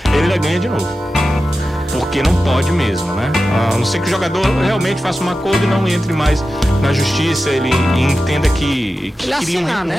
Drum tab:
HH |xxxxxxxxxxxx|xxxxxxxxxxxx|
SD |---r-----r--|---r-----r--|
BD |o-----o-----|o----oo----o|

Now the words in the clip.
ele ainda ganha de novo. Porque não pode mesmo, né? A não ser que o jogador realmente faça um acordo e não entre mais na justiça, ele entenda que, que queria um né?